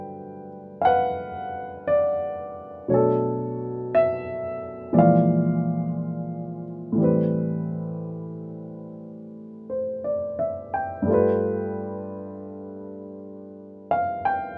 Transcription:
grand piano
Already playing: G2 D3 F#3 A3 B4 G5
0.81 F5 F#5
0.87 B4
1.87 D5
2.88 B2 F#3 A3 D4 C#5
2.94 A4
3.95 E5
4.93 A#2 E3 F3 G#3 D5
4.99 D5 F5
6.92 A2 E3
6.98 G3 C4
7.04 B4
9.70 C5
10.04 D5
10.39 E5
10.74 G5
11.02 G2 G3
11.08 A3 F4
11.13 B4
13.91 F5
14.25 G5

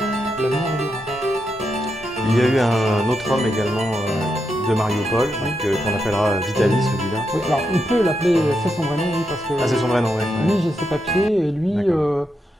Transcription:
harpsichord
0.00 C#2 E5
0.13 A5
0.25 E5
0.38 G4
0.51 C#3 A5
0.65 E5
0.79 G4
0.93 A5
1.07 C#3 E5
1.22 G4
1.35 A5
1.47 E5
1.60 D2 D5
1.74 A5
1.87 D5
2.03 F4
2.16 A2 A5
2.30 D5
2.44 F4
2.58 A5
2.71 A2 D5
2.85 F4
2.99 A5
3.11 D5
3.25 D2 D5
3.38 B5
3.53 D5
3.66 F4
3.79 B5
3.93 D5
4.07 D#2 C5
4.21 A5
4.35 C5
4.49 F#4
4.64 A5
4.76 C5
4.90 E2 B4
5.05 G#5
5.19 B4
5.33 E4
5.45 G#5
5.60 B4
5.73 D2 B4
5.86 G#5
5.99 B4
6.12 E4
6.25 G#5
6.42 B4
6.55 C2 C5
6.71 A5
6.86 C5
6.99 E4
7.15 A5
7.28 C5
7.43 E2 D5
7.58 G#5
7.74 D5
7.89 E4
8.05 G#5
8.21 D5
8.34 A2 C5
8.51 A5
8.67 C5
8.82 E4
8.98 E3 A5
9.13 C5
9.28 E4
9.44 A5
9.58 E3 C5
9.74 E4
9.89 A5
10.05 C5
10.20 A2 A5
10.49 C5
10.78 E4
11.07 E2 G#5

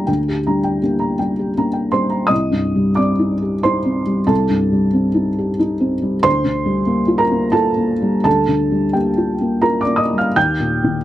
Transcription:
felt piano
Already playing: G3 A#3 D4 G4 G5 A#5
0.07 D2 G5
0.28 G4
0.47 G3 D4 A#5
0.64 G5
0.82 A#3 D4 G4
0.99 A#5
1.19 G3 D4 G5
1.39 G4
1.57 A#3 D4 A#5
1.73 G5
1.92 G3 D4 G4 C5 C6
2.10 A#5
2.27 C2 D#5 D#6
2.51 G2
2.75 G3
2.95 C4 D5 D6
3.19 D#4
3.42 G4
3.63 D#4 C5 C6
3.85 C4
4.07 G3
4.27 C2 A4 A5
4.49 G2
4.72 G3
4.93 C4
5.14 D#4
5.39 G4
5.59 D#4
5.80 C4
6.02 G3
6.23 D2 C5 C6
6.44 D3
6.66 G3
6.86 A#3
7.08 F4
7.18 A#4 A#5
7.31 A#3
7.52 F4 A4 A5
7.77 A#3
8.02 G3
8.24 D2 A4 A5
8.47 D3
8.72 G3
8.93 A#3 G4 G5
9.17 F4
9.41 A#3
9.62 F4 A#4 A#5
9.81 D5 D6
9.87 A#3
9.96 D#5 D#6
10.13 G3
10.18 F5 F6
10.36 D#2 G5 G6
10.60 A#2
10.84 D#3

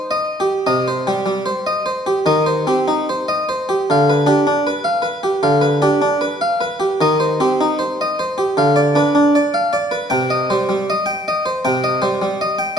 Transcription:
harpsichord
Already playing: C5
0.11 D#5
0.40 G4
0.67 C3 D#5
0.88 C5
1.07 G3 G4
1.26 G3
1.46 C5
1.67 D#5
1.86 C5
2.06 G4
2.26 D#3 D#5
2.46 C5
2.67 C4 G4
2.88 D#4
3.09 C5
3.28 D#5
3.49 C5
3.69 G4
3.90 D3 F5
4.10 B4
4.26 D4 G4
4.47 D4
4.67 B4
4.84 F5
5.02 B4
5.23 G4
5.43 D3 F5
5.61 B4
5.82 D4 G4
6.02 D4
6.21 B4
6.41 F5
6.61 B4
6.80 G4
7.01 D#3 D#5
7.20 C5
7.40 C4 G4
7.61 D#4
7.79 C5
8.01 D#5
8.19 C5
8.38 G4
8.57 D3 F5
8.76 D5
8.95 D4 B4
9.15 D4
9.35 D5
9.54 F5
9.73 D5
9.91 B4
10.10 C3 G5
10.30 D#5
10.50 G3 C5
10.69 G3
10.90 D#5
11.06 G5
11.28 D#5
11.46 C5
11.65 C3 G5
11.84 D#5
12.02 G3 C5
12.22 G3
12.41 D#5
12.59 G5

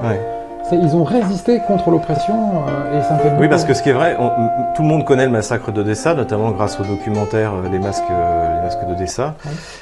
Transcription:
steel-string acoustic guitar
Already playing: A#2
0.01 D4 A#4
0.15 A#2 F4
0.50 F4
0.66 A#2
1.16 F2
1.51 F4
1.65 F2 C5
1.99 F4
2.15 F2 C5
2.51 C5
2.66 F2 D4
2.85 F4
3.00 G4
3.16 F2 A4
3.50 F4
3.66 F2 G4
3.85 F4
3.99 A3
4.04 F4
4.14 F2 C4
4.63 F2
5.13 C3
5.49 C4
5.64 C3 G4
5.97 C4
6.12 C3 G4
6.46 G4
6.62 C3
6.66 D4
6.83 D#4
7.00 G4
7.12 A#2 A4
7.62 A#2 G4
7.82 F4
7.97 F4
8.10 A#2
8.45 D4
8.60 A2
8.93 G2

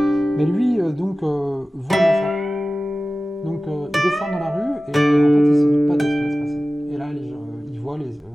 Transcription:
guzheng
Already playing: C3 G3 C4 D4 G4 C5
1.90 G3 E5
2.24 F5
2.39 F#5
2.55 G5
3.94 D5
4.12 D#5
4.24 E5
4.94 D3 D5
6.00 G5
7.57 F#5
7.84 F5
8.11 E5

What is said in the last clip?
Mais lui, euh, donc, euh, voit le massacre. Donc, euh, il descend dans la rue et en fait, il se doute pas de ce qui va se passer. Et là, les euh, il voit les,